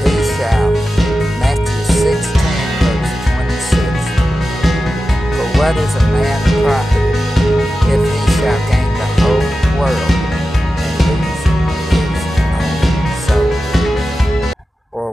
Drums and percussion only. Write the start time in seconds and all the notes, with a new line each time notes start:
0.06 kick, snare, closed hi-hat
0.29 open hi-hat
0.52 kick, closed hi-hat
0.75 open hi-hat
0.97 kick, snare, closed hi-hat
1.20 open hi-hat
1.43 kick, closed hi-hat
1.66 open hi-hat
1.89 kick, snare, closed hi-hat
2.12 open hi-hat
2.35 kick, crash
2.58 open hi-hat
2.81 kick, snare, hi-hat pedal, ride
3.03 open hi-hat
3.26 kick, hi-hat pedal, ride
3.49 open hi-hat
3.72 kick, snare, hi-hat pedal, ride
3.95 open hi-hat
4.18 kick, hi-hat pedal, ride
4.41 open hi-hat
4.64 kick, snare, hi-hat pedal, ride
4.86 open hi-hat
5.09 kick, hi-hat pedal, ride
5.32 open hi-hat
5.54 kick, snare, hi-hat pedal, ride
5.77 open hi-hat
6.00 kick, hi-hat pedal, ride
6.23 open hi-hat
6.46 kick, snare, hi-hat pedal, ride
6.69 open hi-hat
6.91 kick, hi-hat pedal, ride
7.14 open hi-hat
7.36 kick, snare, hi-hat pedal, ride
7.59 open hi-hat
7.82 kick, hi-hat pedal, ride
8.05 open hi-hat
8.27 kick, snare, hi-hat pedal, ride
8.50 open hi-hat
8.73 kick, hi-hat pedal, ride
8.95 open hi-hat
9.18 kick, snare, hi-hat pedal, ride
9.40 open hi-hat
9.63 kick, hi-hat pedal, ride
9.86 open hi-hat
10.09 kick, snare, hi-hat pedal, ride
10.32 open hi-hat
10.54 kick, hi-hat pedal, ride
10.77 open hi-hat
10.99 kick, snare, hi-hat pedal, ride
11.22 open hi-hat
11.46 kick, hi-hat pedal, ride
11.69 open hi-hat
11.92 kick, snare, hi-hat pedal, ride
12.15 open hi-hat
12.37 kick, hi-hat pedal, ride
12.60 open hi-hat
12.83 kick, snare, hi-hat pedal, ride
13.06 open hi-hat
13.28 kick, hi-hat pedal, ride
13.52 open hi-hat
13.74 kick, snare, hi-hat pedal, ride
13.97 open hi-hat
14.20 kick, hi-hat pedal, ride
14.42 open hi-hat